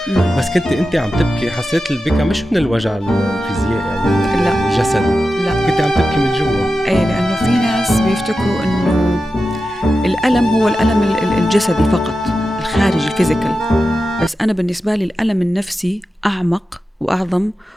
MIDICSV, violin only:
0, 0, Header, 1, 2, 480
1, 0, Start_track
1, 0, Tempo, 483481
1, 1122, Time_signature, 4, 2, 24, 8
1, 14168, End_track
2, 0, Start_track
2, 0, Title_t, "Violin"
2, 0, Program_c, 0, 40
2, 0, Note_on_c, 0, 75, 102
2, 187, Note_on_c, 0, 77, 102
2, 202, Note_off_c, 0, 75, 0
2, 655, Note_on_c, 0, 75, 94
2, 670, Note_off_c, 0, 77, 0
2, 889, Note_off_c, 0, 75, 0
2, 900, Note_on_c, 0, 75, 92
2, 1128, Note_on_c, 0, 74, 103
2, 1143, Note_off_c, 0, 75, 0
2, 2570, Note_off_c, 0, 74, 0
2, 2987, Note_on_c, 0, 81, 69
2, 3061, Note_on_c, 0, 79, 88
2, 3075, Note_off_c, 0, 81, 0
2, 3528, Note_on_c, 0, 81, 114
2, 3543, Note_off_c, 0, 79, 0
2, 4968, Note_off_c, 0, 81, 0
2, 4973, Note_on_c, 0, 79, 116
2, 6841, Note_off_c, 0, 79, 0
2, 6872, Note_on_c, 0, 79, 123
2, 8314, Note_on_c, 0, 83, 97
2, 8329, Note_off_c, 0, 79, 0
2, 8784, Note_off_c, 0, 83, 0
2, 8790, Note_on_c, 0, 81, 117
2, 12609, Note_off_c, 0, 81, 0
2, 12651, Note_on_c, 0, 79, 102
2, 13129, Note_on_c, 0, 81, 98
2, 13144, Note_off_c, 0, 79, 0
2, 14085, Note_on_c, 0, 79, 86
2, 14100, Note_off_c, 0, 81, 0
2, 14168, Note_off_c, 0, 79, 0
2, 14168, End_track
0, 0, End_of_file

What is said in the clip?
بس كنت أنت عم تبكي حسيت البكا مش من الوجع الفيزيائي أو لا. الجسدي. لا. كنت عم تبكي من جوا. اي لأنه في ناس بيفتكروا إنه الألم هو الألم الجسدي فقط الخارجي ال physical. بس أنا بالنسبة لي الألم النفسي أعمق وأعظم